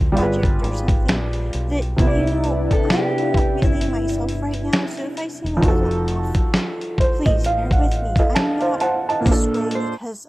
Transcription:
0.00 0.19 D2 medium
0.00 0.11 D3 medium
0.00 0.13 C4 medium
0.00 0.14 F4 medium
0.00 0.16 E5 medium
0.12 1.93 G3 medium
0.12 1.94 F4 medium
0.17 0.59 G1 loud
0.17 1.96 G#4 medium
0.17 closed hi-hat medium
0.23 1.98 B4 medium
0.43 kick loud
0.43 closed hi-hat soft
0.63 1.04 G#1 medium
0.63 closed hi-hat medium
0.88 kick loud
0.88 closed hi-hat medium
1.08 1.50 A#1 medium
1.08 finger snap medium
1.08 snare loud
1.08 closed hi-hat medium
1.33 closed hi-hat soft
1.53 1.95 B1 medium
1.53 closed hi-hat medium
1.82 closed hi-hat soft
1.96 2.67 C2 loud
1.96 5.57 C3 medium
1.96 5.59 C3 medium
1.96 5.59 B3 medium
1.96 5.59 D4 medium
1.96 5.59 E4 medium
1.96 2.74 E4 loud
1.96 kick loud
1.96 closed hi-hat medium
2.03 5.61 E4 medium
2.03 5.63 D5 medium
2.27 closed hi-hat soft
2.44 closed hi-hat medium
2.71 2.91 A4 loud
2.71 kick medium
2.71 closed hi-hat medium
2.90 3.59 G4 loud
2.90 finger snap medium
2.90 snare loud
2.90 closed hi-hat medium
3.18 closed hi-hat soft
3.34 kick medium
3.34 closed hi-hat medium
3.62 4.68 G1 medium
3.62 5.14 E4 medium
3.62 kick medium
3.62 closed hi-hat soft
3.81 closed hi-hat medium
4.09 closed hi-hat soft
4.28 closed hi-hat medium
4.53 closed hi-hat medium
4.73 finger snap medium
4.73 snare loud
4.73 closed hi-hat medium
4.97 closed hi-hat soft
5.17 closed hi-hat medium
5.44 5.61 E1 medium
5.44 closed hi-hat soft
5.57 9.19 F3 medium
5.57 9.21 D#4 medium
5.62 6.31 F1 loud
5.62 9.23 F#4 medium
5.62 kick loud
5.62 closed hi-hat medium
5.68 7.88 A4 medium
5.91 closed hi-hat soft
6.08 closed hi-hat medium
6.35 kick medium
6.35 closed hi-hat medium
6.54 finger snap medium
6.54 snare loud
6.54 closed hi-hat medium
6.81 closed hi-hat soft
6.98 7.24 C5 medium
6.98 kick medium
6.98 closed hi-hat medium
7.26 8.13 A1 medium
7.26 7.43 D#5 medium
7.26 kick medium
7.26 closed hi-hat soft
7.44 7.70 F5 medium
7.44 closed hi-hat medium
7.71 7.89 F#5 medium
7.71 kick medium
7.71 closed hi-hat soft
7.92 closed hi-hat medium
8.16 8.61 A4 medium
8.16 8.61 D#5 medium
8.16 8.35 F5 medium
8.16 kick loud
8.16 closed hi-hat medium
8.35 8.77 A5 medium
8.35 finger snap medium
8.35 snare loud
8.35 closed hi-hat medium
8.61 8.80 C5 medium
8.61 8.79 F5 medium
8.61 closed hi-hat soft
8.80 9.06 C5 medium
8.80 9.06 F#5 medium
8.80 9.07 A5 medium
8.80 closed hi-hat medium
9.09 9.52 D#5 medium
9.09 9.51 A5 medium
9.09 closed hi-hat soft
9.21 9.98 A#2 medium
9.21 9.98 A#3 medium
9.26 9.98 D4 medium
9.26 kick loud
9.26 closed hi-hat medium
9.32 9.98 A4 medium
9.55 closed hi-hat soft
9.71 9.98 C5 medium
9.71 closed hi-hat medium

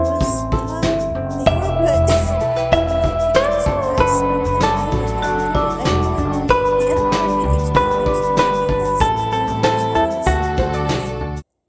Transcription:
0.00 0.18 E2 medium
0.00 0.20 C4 medium
0.00 0.83 E4 medium
0.00 0.51 A4 medium
0.00 1.12 C5 loud
0.00 1.46 C5 medium
0.05 shaker soft
0.21 0.79 A1 loud
0.21 1.14 C4 medium
0.21 kick medium
0.21 shaker medium
0.36 shaker medium
0.52 1.53 A4 medium
0.52 kick loud
0.67 shaker soft
0.82 1.12 G1 loud
0.82 1.79 E4 medium
0.82 snare loud
0.82 shaker medium
0.99 shaker medium
1.15 1.44 F#1 medium
1.15 1.53 C4 medium
1.30 shaker medium
1.46 1.90 E1 loud
1.46 3.64 E3 medium
1.46 3.64 E4 medium
1.46 3.66 G4 medium
1.46 3.64 G4 medium
1.46 3.64 B4 medium
1.46 2.37 E5 loud
1.46 kick loud
1.46 shaker medium
1.62 shaker medium
1.79 2.71 E4 medium
1.94 2.37 E1 loud
1.94 shaker medium
2.09 3.02 E5 medium
2.09 snare loud
2.09 shaker medium
2.26 shaker medium
2.40 2.69 B1 medium
2.40 2.56 A4 medium
2.40 shaker medium
2.56 3.34 B4 medium
2.56 snare soft
2.56 shaker medium
2.72 3.62 E1 medium
2.72 3.72 E4 medium
2.72 3.36 E5 loud
2.72 kick loud
2.72 shaker medium
2.88 shaker medium
3.03 3.72 E5 medium
3.03 kick loud
3.03 shaker medium
3.19 shaker medium
3.34 3.73 B4 medium
3.34 3.85 D5 loud
3.34 snare loud
3.34 shaker medium
3.51 shaker medium
3.66 3.95 F#1 medium
3.66 6.46 F#3 medium
3.66 6.46 A3 medium
3.66 8.97 D4 medium
3.66 3.96 A4 medium
3.66 kick loud
3.66 shaker soft
3.82 4.00 C5 loud
3.82 shaker soft
3.97 4.41 F#1 loud
3.97 6.49 A4 medium
3.97 4.63 B4 loud
3.97 kick loud
3.97 shaker medium
4.14 shaker medium
4.30 5.23 D4 medium
4.45 4.92 F#1 loud
4.45 shaker medium
4.60 6.15 A4 medium
4.60 5.54 D5 medium
4.60 snare loud
4.60 shaker medium
4.77 shaker medium
4.92 5.24 A1 medium
4.92 5.85 F#4 medium
4.92 kick medium
4.92 shaker medium
5.07 shaker soft
5.22 5.82 F#1 loud
5.22 6.17 D4 medium
5.22 5.55 F#4 loud
5.22 shaker medium
5.39 shaker medium
5.54 5.69 E4 medium
5.54 7.11 D5 medium
5.54 kick loud
5.70 shaker medium
5.85 6.15 E1 medium
5.85 6.30 D4 medium
5.85 6.55 F#4 medium
5.85 snare loud
5.85 shaker medium
6.02 shaker medium
6.18 6.47 F#1 loud
6.18 6.80 D4 medium
6.18 shaker soft
6.33 shaker soft
6.49 6.92 G1 loud
6.49 8.98 G3 medium
6.49 8.98 B3 medium
6.49 9.00 B4 medium
6.49 7.75 B4 loud
6.49 kick loud
6.49 shaker medium
6.65 shaker medium
6.80 7.73 D4 medium
6.80 shaker medium
6.96 7.45 G1 loud
6.96 shaker medium
7.12 8.05 D5 medium
7.12 snare loud
7.12 shaker loud
7.28 shaker medium
7.43 7.72 D2 loud
7.43 8.36 G4 medium
7.59 shaker medium
7.74 8.65 G1 loud
7.74 8.68 D4 medium
7.74 8.35 B4 loud
7.74 kick loud
7.74 shaker medium
7.91 shaker medium
8.06 9.07 D5 medium
8.06 kick loud
8.22 shaker medium
8.37 9.06 G4 medium
8.37 9.01 B4 loud
8.37 snare loud
8.37 shaker medium
8.54 shaker medium
8.69 8.98 G1 medium
8.69 9.07 D4 medium
8.69 kick medium
8.85 shaker soft
9.00 9.44 A1 loud
9.00 10.25 A3 medium
9.00 10.25 C4 medium
9.00 10.25 E4 medium
9.00 10.25 A4 medium
9.00 9.31 A4 loud
9.00 kick loud
9.00 shaker medium
9.17 shaker medium
9.32 10.33 C4 medium
9.32 9.63 A4 medium
9.32 shaker medium
9.47 9.91 A1 loud
9.47 shaker medium
9.63 9.94 A4 loud
9.63 10.33 C5 medium
9.63 snare loud
9.63 shaker medium
9.80 shaker medium
9.94 10.24 E2 medium
9.94 10.32 E4 medium
9.94 10.04 A4 medium
9.94 shaker medium
10.10 shaker soft
10.26 10.85 D2 loud
10.26 11.42 D3 medium
10.26 11.42 D4 medium
10.26 11.42 F#4 medium
10.26 10.86 F#4 medium
10.26 11.42 A4 medium
10.26 kick loud
10.26 shaker medium
10.43 shaker medium
10.57 10.74 C5 medium
10.57 kick loud
10.57 shaker medium
10.73 11.42 D5 medium
10.73 shaker medium
10.89 11.18 B1 medium
10.89 11.42 F#4 medium
10.89 snare loud
10.89 shaker medium
11.06 shaker medium
11.21 11.42 D2 medium
11.21 11.42 D4 medium
11.37 shaker soft

